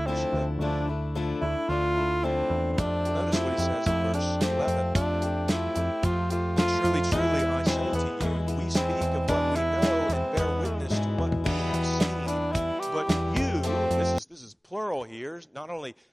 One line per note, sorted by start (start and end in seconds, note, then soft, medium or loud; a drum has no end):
0.00 0.23 D2 medium
0.06 0.59 D3 medium
0.06 0.61 F3 medium
0.06 0.62 A3 medium
0.06 0.46 C4 medium
0.06 0.61 D4 medium
0.06 0.61 E4 medium
0.33 0.57 D2 medium
0.59 1.32 D2 medium
0.59 0.88 D3 medium
0.59 0.88 F3 medium
0.59 0.88 A3 medium
0.59 0.88 D4 medium
0.59 0.87 D4 medium
0.59 0.86 E4 medium
0.87 1.15 A3 soft
0.87 1.15 D4 soft
0.87 1.15 E4 soft
1.15 1.42 D3 medium
1.15 1.42 F3 medium
1.15 1.43 A3 medium
1.15 1.42 D4 medium
1.15 1.40 E4 loud
1.41 1.54 D2 medium
1.41 1.69 A3 soft
1.41 1.70 D4 soft
1.41 1.70 E4 medium
1.41 1.69 E4 soft
1.68 2.41 D2 medium
1.68 1.96 F3 medium
1.68 1.97 A3 medium
1.68 1.97 D4 medium
1.68 1.95 E4 medium
1.68 2.26 F4 loud
1.96 2.23 A3 soft
1.96 2.24 D4 soft
1.96 2.23 E4 soft
2.23 2.78 D3 medium
2.23 2.78 F3 medium
2.23 2.78 A3 medium
2.23 2.72 C4 medium
2.23 2.79 D4 medium
2.23 2.79 E4 medium
2.50 2.74 E2 medium
2.72 2.80 C4 medium
2.78 3.50 F2 loud
2.78 3.05 F3 medium
2.78 3.05 A3 medium
2.78 3.06 C4 medium
2.78 3.35 D4 medium
2.78 3.05 G4 medium
2.78 kick loud
2.78 closed hi-hat medium
3.05 3.31 A3 soft
3.05 3.33 C4 soft
3.05 3.33 G4 soft
3.05 closed hi-hat medium
3.32 3.59 F3 medium
3.32 3.59 A3 medium
3.32 3.59 C4 medium
3.32 3.85 E4 medium
3.32 3.58 G4 medium
3.32 snare medium
3.32 closed hi-hat medium
3.58 3.71 F2 medium
3.58 3.86 A3 soft
3.58 3.87 C4 soft
3.58 3.86 G4 soft
3.58 closed hi-hat medium
3.86 4.58 F2 medium
3.86 4.13 F3 medium
3.86 4.14 A3 medium
3.86 4.14 C4 medium
3.86 4.11 E4 medium
3.86 4.13 G4 medium
3.86 kick medium
3.86 closed hi-hat medium
4.14 4.40 A3 soft
4.14 4.41 C4 soft
4.14 4.43 D4 medium
4.14 4.41 G4 soft
4.14 closed hi-hat medium
4.41 4.94 F3 medium
4.41 4.94 A3 medium
4.41 4.95 C4 loud
4.41 4.94 C4 medium
4.41 4.95 G4 medium
4.41 snare loud
4.41 closed hi-hat medium
4.67 4.91 F2 medium
4.67 closed hi-hat medium
4.95 5.67 F2 loud
4.95 5.22 F3 medium
4.95 5.22 A3 medium
4.95 5.22 C4 medium
4.95 5.52 D4 medium
4.95 5.21 G4 medium
4.95 kick loud
4.95 closed hi-hat medium
5.22 5.47 A3 soft
5.22 5.48 C4 soft
5.22 5.49 G4 soft
5.22 closed hi-hat medium
5.48 5.76 F3 medium
5.48 5.76 A3 medium
5.48 5.75 C4 medium
5.48 6.06 E4 medium
5.48 5.73 G4 medium
5.48 snare loud
5.48 closed hi-hat medium
5.74 5.88 F2 medium
5.74 6.03 A3 soft
5.74 6.03 C4 soft
5.74 6.02 G4 medium
5.74 closed hi-hat medium
6.02 6.75 F2 medium
6.02 6.30 F3 soft
6.02 6.30 A3 medium
6.02 6.29 C4 medium
6.02 6.31 F4 medium
6.02 6.28 G4 medium
6.02 kick medium
6.02 closed hi-hat medium
6.29 6.57 A3 soft
6.29 6.57 C4 soft
6.29 6.56 F4 medium
6.29 6.57 G4 soft
6.29 closed hi-hat medium
6.56 7.11 F3 medium
6.56 7.12 A3 medium
6.56 7.12 C4 medium
6.56 7.09 F4 loud
6.56 7.12 G4 medium
6.56 snare loud
6.56 closed hi-hat medium
6.84 7.08 F2 medium
6.84 closed hi-hat medium
7.11 7.84 E2 medium
7.11 7.39 E2 medium
7.11 7.39 B2 medium
7.11 7.39 E3 medium
7.11 7.40 G#3 medium
7.11 7.39 B3 medium
7.11 7.68 E4 loud
7.11 7.38 E4 medium
7.11 kick medium
7.11 closed hi-hat medium
7.39 7.66 E3 soft
7.39 7.67 G#3 soft
7.39 7.67 B3 soft
7.39 7.66 E4 medium
7.39 closed hi-hat medium
7.66 7.94 E2 medium
7.66 7.94 B2 medium
7.66 7.94 E3 medium
7.66 7.94 G#3 medium
7.66 7.94 B3 medium
7.66 7.93 C4 medium
7.66 7.93 E4 medium
7.66 snare medium
7.66 closed hi-hat medium
7.93 8.05 E2 medium
7.93 8.21 G#3 soft
7.93 8.45 B3 medium
7.93 8.21 B3 soft
7.93 8.21 E4 soft
7.93 closed hi-hat medium
7.97 8.20 E3 soft
8.21 8.93 E2 loud
8.21 8.48 E3 medium
8.21 8.47 G#3 medium
8.21 8.47 B3 medium
8.21 8.45 E4 medium
8.21 kick medium
8.21 closed hi-hat medium
8.46 8.73 E3 soft
8.46 8.74 G#3 soft
8.46 8.75 B3 soft
8.46 8.74 E4 soft
8.46 closed hi-hat medium
8.74 9.26 E2 medium
8.74 9.28 E3 medium
8.74 9.28 G#3 medium
8.74 9.25 C4 medium
8.74 9.29 E4 medium
8.74 snare loud
8.74 closed hi-hat medium
9.01 9.25 E2 medium
9.01 closed hi-hat medium
9.28 9.55 E2 medium
9.28 10.01 E2 medium
9.28 9.56 B2 medium
9.28 9.56 E3 medium
9.28 9.55 G#3 medium
9.28 9.55 B3 medium
9.28 9.58 D4 loud
9.28 9.54 E4 medium
9.28 kick medium
9.28 closed hi-hat medium
9.55 9.81 E3 soft
9.55 9.82 G#3 soft
9.55 9.82 B3 soft
9.55 9.82 E4 medium
9.55 10.15 E4 loud
9.55 closed hi-hat medium
9.82 10.10 E2 medium
9.82 10.10 B2 medium
9.82 10.10 E3 medium
9.82 10.10 G#3 medium
9.82 10.08 B3 medium
9.82 10.07 E4 medium
9.82 snare medium
9.82 closed hi-hat medium
10.09 10.21 E2 medium
10.09 10.34 E3 soft
10.09 10.35 G#3 soft
10.09 10.36 B3 soft
10.09 10.37 E4 soft
10.09 closed hi-hat medium
10.13 10.38 C4 medium
10.35 10.85 E2 medium
10.35 10.63 E3 medium
10.35 10.64 G#3 medium
10.35 10.63 B3 medium
10.35 10.89 B3 medium
10.35 10.62 E4 medium
10.35 kick medium
10.35 closed hi-hat medium
10.64 10.89 E3 soft
10.64 10.90 G#3 soft
10.64 10.91 B3 soft
10.64 10.91 E4 soft
10.64 closed hi-hat medium
10.90 11.43 E2 medium
10.90 11.15 G#2 medium
10.90 11.43 B2 medium
10.90 11.45 E3 medium
10.90 11.45 G#3 medium
10.90 11.45 B3 medium
10.90 11.45 E4 medium
10.90 snare medium
11.18 11.43 E2 medium
11.18 mid tom medium
11.32 floor tom medium
11.44 11.99 E2 medium
11.44 11.70 E2 medium
11.44 12.00 B2 medium
11.44 11.98 E3 medium
11.44 12.00 G3 medium
11.44 12.00 B3 medium
11.44 12.28 B3 medium
11.44 12.00 E4 medium
11.44 kick loud
11.44 crash medium
11.73 12.70 E2 medium
11.73 closed hi-hat medium
11.99 12.27 E3 medium
11.99 12.27 G3 medium
11.99 12.26 B3 medium
11.99 12.25 E4 medium
11.99 snare loud
11.99 closed hi-hat medium
12.26 12.52 E3 soft
12.26 12.53 G3 soft
12.26 12.53 B3 soft
12.26 12.54 D4 medium
12.26 12.54 E4 medium
12.26 closed hi-hat medium
12.52 13.06 E3 medium
12.52 13.08 G3 medium
12.52 13.08 B3 medium
12.52 12.81 E4 medium
12.52 13.09 E4 medium
12.52 kick medium
12.52 closed hi-hat medium
12.79 13.35 G4 medium
12.79 closed hi-hat medium
13.07 13.33 E2 medium
13.07 13.35 E3 medium
13.07 13.36 G3 medium
13.07 13.36 B3 medium
13.07 13.36 E4 medium
13.07 snare medium
13.07 closed hi-hat medium
13.36 13.85 F2 medium
13.36 13.64 A3 soft
13.36 13.64 C4 soft
13.36 13.64 G4 medium
13.36 kick medium
13.36 closed hi-hat medium
13.63 14.16 F3 medium
13.63 14.17 A3 medium
13.63 14.18 C4 medium
13.63 14.18 G4 medium
13.63 closed hi-hat medium
13.90 14.18 F2 medium
13.90 closed hi-hat medium